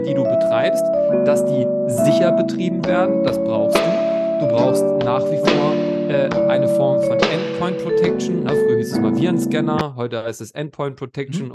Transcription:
0.00 1.05 D3 medium
0.00 1.06 F#3 medium
0.00 1.07 A3 soft
0.00 1.08 C#4 soft
0.00 1.09 E4 medium
0.07 0.22 C#5 medium
0.25 0.89 E5 medium
0.93 1.94 D5 medium
1.09 1.96 D3 medium
1.09 1.96 G3 medium
1.09 1.97 A3 soft
1.09 1.98 B3 medium
1.13 1.99 F#4 medium
1.96 2.84 C#3 medium
1.96 2.84 G3 medium
1.96 2.83 A3 medium
1.96 2.85 B3 soft
1.96 2.37 E5 medium
2.01 2.07 D#4 soft
2.07 2.88 E4 medium
2.80 4.52 D3 soft
2.80 2.91 F3 soft
2.80 closed hi-hat medium
2.84 4.55 A3 medium
2.84 4.56 C#4 soft
2.84 3.50 C#5 medium
2.84 kick loud
2.89 4.57 F#3 soft
2.89 4.57 E4 medium
3.27 kick medium
3.27 closed hi-hat soft
3.55 3.70 D5 medium
3.72 4.37 E5 medium
3.72 finger snap medium
3.72 snare loud
3.72 closed hi-hat medium
4.42 6.29 D5 medium
4.56 5.44 D3 medium
4.56 5.43 G3 medium
4.56 5.44 A#3 medium
4.56 5.45 D4 medium
4.56 closed hi-hat medium
4.61 4.67 F#4 medium
4.67 5.50 G4 medium
5.01 kick medium
5.01 closed hi-hat soft
5.43 6.31 D#3 medium
5.43 6.31 G3 medium
5.43 6.32 A#3 medium
5.43 6.33 D4 medium
5.43 closed hi-hat medium
5.47 6.33 F4 medium
5.47 finger snap medium
5.47 snare medium
6.27 8.00 D3 medium
6.27 8.01 F#3 soft
6.27 closed hi-hat medium
6.32 8.03 C#3 medium
6.32 8.02 A3 medium
6.32 6.98 D5 medium
6.32 kick loud
6.36 8.05 E4 medium
7.03 7.18 C#5 medium
7.19 7.84 B4 medium
7.19 finger snap medium
7.19 snare loud
7.19 closed hi-hat medium
7.89 8.05 A4 medium
8.04 8.92 D3 medium
8.04 8.91 G3 medium
8.04 8.92 A3 medium
8.04 8.93 B3 medium
8.04 kick medium
8.04 closed hi-hat medium
8.08 8.94 F#4 medium
8.49 8.73 A4 medium
8.49 kick medium
8.49 closed hi-hat soft
8.91 9.79 C#3 medium
8.91 9.79 G3 medium
8.91 9.79 A3 medium
8.91 9.81 B3 medium
8.95 9.81 E4 medium
9.78 9.81 D3 medium

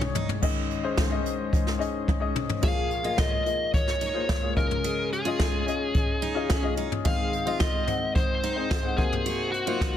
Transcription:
0.00 0.39 G#2 medium
0.00 0.38 D#3 medium
0.00 0.42 D#4 medium
0.00 0.43 G#4 medium
0.00 0.44 C#5 medium
0.00 mid tom medium
0.15 0.29 D#4 medium
0.15 floor tom loud
0.29 floor tom medium
0.42 2.59 G#2 medium
0.42 2.59 D#3 medium
0.42 0.80 C#4 medium
0.42 0.80 D#4 medium
0.42 0.80 G#4 medium
0.42 0.81 D#5 medium
0.42 kick loud
0.42 crash medium
0.71 closed hi-hat medium
0.83 1.09 C#4 medium
0.83 1.09 D#4 medium
0.83 1.09 G#4 medium
0.83 1.09 C5 medium
0.97 kick loud
0.97 snare loud
0.97 closed hi-hat medium
1.10 1.74 C#4 medium
1.10 1.74 D#4 medium
1.10 1.74 G#4 medium
1.10 1.74 D#5 medium
1.26 closed hi-hat medium
1.53 kick loud
1.53 closed hi-hat medium
1.67 snare soft
1.79 2.17 C#4 medium
1.79 2.17 D#4 medium
1.79 2.18 G#4 medium
1.79 2.18 D#5 medium
1.79 closed hi-hat medium
2.08 kick loud
2.08 high tom medium
2.20 2.59 C#4 medium
2.20 2.59 D#4 medium
2.20 2.59 G#4 medium
2.20 2.59 D#5 medium
2.36 mid tom medium
2.49 floor tom medium
2.62 4.52 A#2 medium
2.62 4.52 F3 medium
2.62 3.00 A#3 medium
2.62 3.00 F4 medium
2.62 3.01 G#4 medium
2.62 2.89 G#4 medium
2.62 3.01 C#5 medium
2.62 3.15 F5 medium
2.62 kick loud
2.62 closed hi-hat medium
2.91 closed hi-hat medium
3.03 3.42 A#3 medium
3.03 3.42 F4 medium
3.03 3.44 F4 medium
3.03 3.42 G#4 medium
3.03 3.42 D#5 medium
3.18 3.70 D#5 medium
3.18 kick loud
3.18 snare loud
3.18 closed hi-hat medium
3.45 4.08 A#3 medium
3.45 4.09 F4 medium
3.45 4.09 G#4 medium
3.45 4.09 D#5 medium
3.45 closed hi-hat medium
3.74 4.53 C#5 medium
3.74 kick loud
3.74 closed hi-hat medium
3.88 snare soft
4.01 4.28 D#4 medium
4.01 closed hi-hat medium
4.13 4.39 A#3 medium
4.13 4.40 F4 medium
4.13 4.40 G#4 medium
4.13 4.40 C5 medium
4.29 kick loud
4.29 snare loud
4.29 closed hi-hat medium
4.42 4.56 A#3 medium
4.42 4.55 F4 medium
4.42 4.55 G#4 medium
4.42 4.57 C#5 medium
4.56 6.73 C#3 medium
4.56 6.73 G#3 medium
4.56 5.19 C#4 medium
4.56 5.19 F4 medium
4.56 5.19 G#4 medium
4.56 5.08 A#4 medium
4.56 5.19 D#5 medium
4.56 kick medium
4.56 closed hi-hat medium
4.71 floor tom medium
4.84 5.11 G#4 medium
4.84 closed hi-hat medium
5.13 6.74 G#4 medium
5.13 closed hi-hat medium
5.25 5.63 C#4 medium
5.25 5.64 F4 medium
5.25 5.63 F4 medium
5.25 5.64 G#4 medium
5.25 5.64 D#5 medium
5.39 kick loud
5.39 snare loud
5.39 closed hi-hat medium
5.66 6.29 C#4 medium
5.66 6.30 F4 medium
5.66 6.30 G#4 medium
5.66 6.30 D#5 medium
5.66 closed hi-hat medium
5.95 kick loud
5.95 closed hi-hat medium
6.22 6.48 D#4 medium
6.22 closed hi-hat medium
6.35 6.60 C#4 medium
6.35 6.61 F4 medium
6.35 6.61 G#4 medium
6.35 6.61 D#5 medium
6.50 6.63 C#4 medium
6.50 6.76 G#5 medium
6.50 kick loud
6.50 snare loud
6.50 closed hi-hat medium
6.62 7.00 C#4 medium
6.62 7.01 F4 medium
6.62 7.01 G#4 medium
6.62 6.76 D#5 medium
6.77 6.90 D#4 medium
6.77 7.03 D#5 medium
6.77 closed hi-hat medium
6.92 floor tom medium
7.05 8.94 G#2 medium
7.05 8.94 D#3 medium
7.05 7.42 C4 medium
7.05 7.43 D#4 medium
7.05 7.31 G#4 medium
7.05 7.43 G#4 medium
7.05 7.43 D#5 medium
7.05 7.57 F5 loud
7.05 kick loud
7.05 closed hi-hat medium
7.33 closed hi-hat medium
7.45 7.83 C4 medium
7.45 7.83 D#4 medium
7.45 7.85 F4 medium
7.45 7.84 G#4 medium
7.45 7.84 D#5 medium
7.60 8.11 D#5 medium
7.60 kick loud
7.60 snare loud
7.60 closed hi-hat medium
7.87 8.50 C4 medium
7.87 8.50 D#4 medium
7.87 8.50 G#4 medium
7.87 8.51 F#5 medium
7.87 closed hi-hat medium
7.87 floor tom medium
8.15 9.00 C5 medium
8.15 kick loud
8.15 closed hi-hat medium
8.44 8.69 D#4 medium
8.44 closed hi-hat medium
8.56 8.81 C4 medium
8.56 8.82 D#4 medium
8.56 8.82 G#4 medium
8.56 8.82 C5 medium
8.71 kick loud
8.71 snare loud
8.71 closed hi-hat medium
8.83 8.97 C4 medium
8.83 8.96 D#4 medium
8.83 8.98 G#4 medium
8.83 8.98 F#5 medium
8.97 9.96 C3 medium
8.97 9.60 A#3 medium
8.97 9.60 D#4 medium
8.97 9.60 F#4 medium
8.97 9.51 G#4 medium
8.97 9.61 C5 medium
8.97 kick medium
8.97 closed hi-hat medium
9.13 floor tom medium
9.26 9.52 F#4 medium
9.26 closed hi-hat medium
9.52 9.96 F#4 medium
9.52 closed hi-hat medium
9.66 9.96 F#3 medium
9.66 9.96 A#3 medium
9.66 9.96 D#4 medium
9.66 9.96 F4 medium
9.66 9.96 C5 medium
9.81 kick loud
9.81 snare loud
9.81 closed hi-hat medium

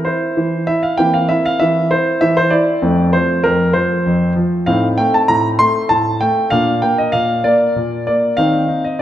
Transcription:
0.00 0.96 C4 soft
0.05 0.36 E4 medium
0.05 0.68 C5 medium
0.37 0.67 E3 medium
0.67 0.98 E4 medium
0.67 0.83 E5 medium
0.83 0.99 F5 medium
0.98 1.30 E3 medium
0.98 2.79 A#3 soft
0.98 2.79 C4 soft
0.98 1.14 G5 medium
1.14 1.30 F5 medium
1.29 1.60 E4 soft
1.29 1.45 E5 medium
1.46 1.61 F5 medium
1.60 1.91 E3 medium
1.60 1.91 E5 medium
1.91 2.21 E4 medium
1.91 2.22 C5 medium
2.21 2.52 E3 medium
2.21 2.37 E5 medium
2.37 2.52 C5 medium
2.50 2.82 E4 medium
2.50 3.09 D5 medium
2.82 3.13 F2 medium
2.82 4.64 A3 soft
2.82 4.64 C4 soft
3.13 3.44 F3 medium
3.13 3.44 C5 medium
3.44 3.75 F2 medium
3.44 3.72 A#4 medium
3.73 4.05 F3 medium
3.73 4.32 C5 medium
4.06 4.36 F2 medium
4.36 4.67 F3 medium
4.66 4.98 A2 medium
4.66 6.48 C4 medium
4.66 6.48 D#4 soft
4.66 4.85 F5 medium
4.98 5.28 A3 medium
4.98 5.14 G5 medium
5.14 5.30 A5 medium
5.28 5.59 A2 medium
5.28 5.47 A#5 loud
5.59 5.90 A3 medium
5.59 5.90 C6 loud
5.89 6.21 A2 medium
5.89 6.21 A5 loud
6.21 6.52 A3 medium
6.21 6.49 G5 medium
6.50 6.82 A#2 medium
6.50 6.81 A#3 soft
6.50 8.33 D4 soft
6.50 6.79 F5 medium
6.82 7.13 A#3 medium
6.82 6.98 G5 medium
6.98 7.14 D#5 medium
7.12 7.43 A#2 medium
7.12 7.44 F5 medium
7.44 7.75 A#3 medium
7.44 8.02 D5 medium
7.76 8.06 A#2 medium
8.07 8.37 A#3 soft
8.07 8.35 D5 medium
8.37 8.68 D#3 medium
8.37 9.02 C4 soft
8.37 8.66 D#4 soft
8.37 8.84 F5 medium
8.68 8.99 D#4 soft
8.84 9.01 D#5 medium

